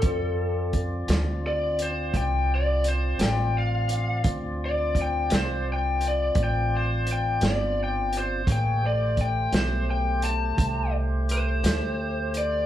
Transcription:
<<
  \new Staff \with { instrumentName = "Lead electric guitar" } { \time 12/8 \key d \dorian \tempo 4. = 57 a'4 r4 d''8 c''8 g''8 d''8 c''8 g''8 f''4 | r8 d''8 g''8 c''8 g''8 d''8 g''8 c''8 g''8 d''8 g''8 c''8 | g''8 d''8 g''8 c''8 g''8 a''4 r8 c''4. d''8 | }
  \new Staff \with { instrumentName = "Tonewheel organ" } { \time 12/8 \key d \dorian <c' f' d''>1. | <c' f' d''>1. | <bes gis' cis''>8 <a g' c''>1~ <a g' c''>4. | }
  \new Staff \with { instrumentName = "Upright bass" } { \clef bass \time 12/8 \key d \dorian f,4. d,4. c,4. a,,4. | d,4. c,4. a,,4. g,,4. | a,,4. b,,4. c,4. d,4. | }
  \new DrumStaff \with { instrumentName = "Drums" } \drummode { \time 12/8 <hh bd>4 <hh bd>8 <hh sn>4 hh8 <hh bd>4 hh8 <hh sn>4 hh8 | <hh bd>4 <hh bd>8 <hh sn>4 hh8 <hh bd>4 hh8 <hh sn>4 hh8 | <hh bd>4 <hh bd>8 <hh sn>4 hh8 <hh bd>4 hh8 <hh sn>4 hh8 | }
>>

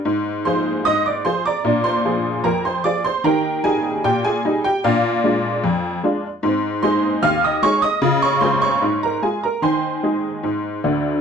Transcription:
\new Staff \with { instrumentName = "Honky-tonk piano" } { \time 2/4 \key bes \mixolydian \tempo 4 = 75 << { r8 <c'' c'''>8 <ees'' ees'''>16 <d'' d'''>16 <c'' c'''>16 <d'' bes'' d'''>16~ | <d'' bes'' d'''>16 <c'' c'''>8. <bes' bes''>16 <c'' c'''>16 <d'' d'''>16 <c'' c'''>16 | <bes' g'' bes''>8 <aes' aes''>8 <g' g''>16 <aes' aes''>8 <g' g''>16 | <f' d'' f''>4. r8 |
\key aes \major r8 <c'' c'''>8 <f'' f'''>16 <ees'' ees'''>16 <des'' des'''>16 <ees'' ees'''>16~ | <ees'' ees'''>16 <des'' des'''>16 <c'' c'''>16 <des'' des'''>8 <bes' bes''>16 <aes' aes''>16 <bes' bes''>16 | <c'' aes'' c'''>2 | } \\ { aes,8 <f f' aes'>8 aes,8 <f f' aes'>8 | <bes, d'>8 <f f' aes'>8 f,8 <f f' aes'>8 | <ees g'>8 <g ees' g'>8 bes,8 <g ees' g'>8 | <bes, d'>8 <aes d' f'>8 f,8 <aes d' f'>8 |
<aes, c'>8 <aes ees' aes'>8 ees,8 <aes ees' aes'>8 | <des f'>8 <aes f' aes'>8 aes,8 <aes f'>8 | ees8 <aes ees' aes'>8 aes,8 <d, d>8 | } >> }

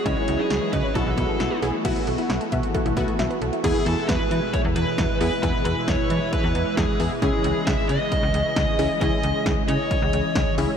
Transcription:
<<
  \new Staff \with { instrumentName = "Lead electric guitar" } { \time 4/4 \key e \major \tempo 4 = 134 cis''8. gis'8. b'8 a'4. r8 | r1 | gis'8 a'8 b'4 cis''8 b'4 b'8 | b'8 b'8 cis''4 b'4 gis'8. r16 |
gis'4 e''8 dis''2~ dis''8 | dis''4 r8 cis''2 r8 | }
  \new Staff \with { instrumentName = "Synth arpeggio sound" } { \time 4/4 \key e \major dis''16 cis''16 e'16 dis'16 cis'16 e16 dis''16 cis''16 a'16 r16 b16 a16 e''16 b'16 a'16 r16 | e''16 b'16 a'16 e'16 b16 a16 e''16 r16 a'16 e'16 b16 a16 e''16 b'16 a'16 e'16 | r1 | r1 |
r1 | r1 | }
  \new Staff \with { instrumentName = "Analog polysynth" } { \time 4/4 \key e \major <cis' e' gis'>4 r4 <b e' fis'>4 r8 <b e' gis'>8 | <b e' fis'>4 r4. <b e' fis'>4 r8 | <b e' gis'>4 r2 r8 <b e' gis'>8 | <b e' gis'>4 r2 r8 <b e' gis'>8 |
<cis' e' gis'>4 r2 r8 <cis' e' gis'>8 | <cis' e' gis'>4 r2 r8 <cis' e' gis'>8 | }
  \new Staff \with { instrumentName = "Analog synth pad" } { \time 4/4 \key e \major << { <fis e'>2 <e fis'>2 | <e fis'>1 | <b, e'>1~ | <b, e'>1 |
<cis dis''>1~ | <cis dis''>1 | } \\ { <gis cis'>2 <a b>2 | <a b>1 | <e gis>1~ | <e gis>1~ |
<e gis>1~ | <e gis>1 | } >> }
  \new Staff \with { instrumentName = "FM bass" } { \clef bass \time 4/4 \key e \major cis,16 r16 cis,16 r16 cis,16 r16 cis16 r16 b,,16 b,,16 b,,16 r16 b,,16 r16 b,,16 r16 | b,,16 r16 b,,16 r16 b,,16 r16 b,16 r8 b,,16 b,,16 r16 b,,16 r16 b,,16 r16 | e,16 r16 e,16 r16 e,16 r16 e16 r8 e,16 e,16 r16 e,16 r16 e,16 r16 | e,16 r16 e,16 r16 e,16 r16 e16 r8 e,16 e,16 r16 e,16 r16 e,16 r16 |
cis,16 r16 cis,16 r16 cis,16 r16 cis16 r8 cis,16 cis,16 r16 cis,16 r16 cis,16 r16 | cis,16 r16 cis,16 r16 cis,16 r16 cis16 r8 cis,16 cis,16 r16 cis,16 r16 cis,16 r16 | }
  \new DrumStaff \with { instrumentName = "Drums" } \drummode { \time 4/4 <hh bd>8 hh8 <hh sn>8 <hh bd>8 <hh bd>8 <hh bd>8 <hh sn>8 hh8 | <cymc hh bd>16 hh16 hh16 hh16 <hh sn>16 hh16 <hh bd>16 hh16 <hh bd>16 hh16 <hh bd>16 hh16 <hh sn>16 hh16 hh16 hh16 | <cymc hh bd>8 hh8 <hh bd sn>8 hh8 <hh bd>8 hh8 <hh bd sn>8 hho8 | <hh bd>8 hh8 <hh bd sn>8 hh8 <hh bd>8 hh8 <hh bd sn>8 hho8 |
<hh bd>8 hh8 <hh bd sn>8 hh8 <hh bd>8 hh8 <hh bd sn>8 hho8 | <hh bd>8 hh8 <hh bd sn>8 hh8 <hh bd>8 hh8 <hh bd sn>8 hho8 | }
>>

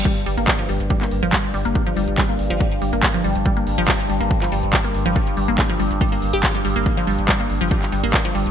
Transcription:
<<
  \new Staff \with { instrumentName = "Synth arpeggio sound" } { \clef bass \time 4/4 \key g \minor \tempo 4 = 141 g16 r16 g16 bes16 r16 f16 g16 r16 g16 bes16 r16 f16 g16 r16 g16 bes16 | r16 f16 g16 r16 g16 bes16 r16 f16 g16 r16 g16 bes16 r16 f16 g16 r16 | g16 bes16 r16 f16 g16 r16 g16 bes16 r16 f16 g16 r16 g16 bes16 r16 f16 | g16 r16 g16 bes16 r16 f16 g16 r16 g16 bes16 r16 g'16 f16 g16 g16 bes16 |
r16 f16 g16 r16 g16 bes16 r16 f16 g16 r16 g16 bes16 r16 f16 g16 r16 | }
  \new Staff \with { instrumentName = "Synth drone" } { \clef bass \time 4/4 \key g \minor g,1~ | g,1~ | g,1~ | g,1~ |
g,1 | }
  \new Staff \with { instrumentName = "Sub bass" } { \clef bass \time 4/4 \key g \minor r8 g,,16 g,,16 r8 g,,16 g,,16 r8 g,,16 g,,16 r8 g,,16 g,,16 | r8 g,,16 g,,16 r8 g,,16 g,,16 r8 g,,16 g,,16 r8 g,,16 g,,16 | r8 g,,16 g,,16 r8 g,,16 g,,16 r8 g,,16 g,,16 r8 g,,16 g,,16 | r8 g,,16 g,,16 r8 g,,16 g,,16 r8 g,,16 g,,16 r8 g,,16 g,,16 |
r8 g,,16 g,,16 r8 g,,16 g,,16 r8 g,,16 g,,16 r8 g,,16 g,,16 | }
  \new DrumStaff \with { instrumentName = "Drums" } \drummode { \time 4/4 <hh bd>16 hh16 hho16 hh16 <hc hh bd>16 hh16 hho16 hh16 <hh bd>16 <hc hh>16 hho16 hh16 <hc hh bd>16 hh16 hho16 hh16 | <hh bd>16 hh16 hho16 hh16 <hc hh bd>16 hh16 hho16 hh16 <hh bd>16 hh16 hho16 hh16 <hc hh bd>16 hh16 hho16 hh16 | <hh bd>16 hh16 hho16 hh16 <hc hh bd>16 hh16 hho16 hh16 <hh bd>16 <hc hh>16 hho16 hh16 <hc hh bd>16 hh16 hho16 hh16 | <hh bd>16 hh16 hho16 hh16 <hc hh bd>16 hh16 hho16 hh16 <hh bd>16 hh16 hho16 hh16 <hc hh bd>16 hh16 hho16 hh16 |
<hh bd>16 hh16 hho16 hh16 <hc hh bd>16 hh16 hho16 hh16 <hh bd>16 <hc hh>16 hho16 hh16 <hc hh bd>16 hh16 hho16 hh16 | }
>>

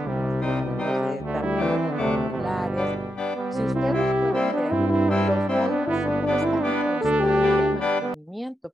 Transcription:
<<
  \new Staff \with { instrumentName = "French horn" } { \time 3/4 \key g \major \tempo 4 = 154 c4 c8 b,8 c8. r16 | d8 g8 e8. d16 c8. c16 | b,2 r8 b8 | \key c \major c'8 e'8 g'4 c'8 d'8 |
e'8 e'8 d'4 c'8 d'8 | e'16. e'32 d'8 d'8 e'8 d'4 | a'8 g'4~ g'16. r8 r32 b8 | }
  \new Staff \with { instrumentName = "Accordion" } { \time 3/4 \key g \major r4 <g c' ees'>8 r8 <g c' ees'>8 r8 | r4 <g a d'>8 r8 <fis a d'>8 r8 | r4 <g b d'>8 r8 <g b d'>8 r8 | \key c \major r4 <g c' e'>8 r8 <g c' e'>8 r8 |
r4 <g c' e'>8 r8 <g c' e'>8 r8 | r4 <g b d'>8 r8 <g b d'>8 r8 | r4 <g b d'>8 r8 <g b d'>8 r8 | }
  \new Staff \with { instrumentName = "Trumpet" } { \time 3/4 \key g \major g4 g8 g8 g8. r16 | a8 e'8 c'8. b16 a8. a16 | g2 r8 g8 | \key c \major g8 c'8 e'4 g8 b8 |
c'8 c'8 g4 g8 b8 | b16. c'32 b8 b8 c'8 b4 | d'8 d'4~ d'16. r8 r32 g8 | }
  \new Staff \with { instrumentName = "Tuba" } { \clef bass \time 3/4 \key g \major c,2. | d,2 d,4 | g,,2. | \key c \major c,2. |
g,2. | g,,2. | d,2. | }
>>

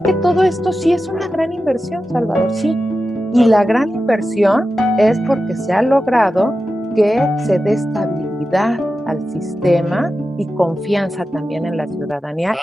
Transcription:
<<
  \new Staff \with { instrumentName = "Felt piano" } { \time 3/4 \key d \mixolydian \tempo 4 = 75 b'2~ b'8 r8 | cis''2. | fis''2 e''4 | fis''4 e''4 d''4 |
c''2 r4 | }
  \new Staff \with { instrumentName = "Felt piano" } { \time 3/4 \key d \mixolydian \tuplet 3/2 { <g, e>8 fis8 fis'8 e'8 fis'8 e'8 fis'8 fis8 e8 } | \tuplet 3/2 { a,8 a8 e'8 a8 a'8 e'8 a8 e'8 a8 } | \tuplet 3/2 { a,8 e8 e'8 a8 a'8 e'8 a8 e'8 a8 } | \tuplet 3/2 { d8 a8 d'8 fis'8 a'8 fis'8 d'8 a8 fis8 } |
\tuplet 3/2 { d8 a8 d'8 fis'8 a'8 fis'8 d'8 a8 fis8 } | }
>>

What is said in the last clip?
que todo esto sí es una gran inversión, Salvador, sí. Y la gran inversión es porque se ha logrado que se dé estabilidad al sistema y confianza también en la ciudadanía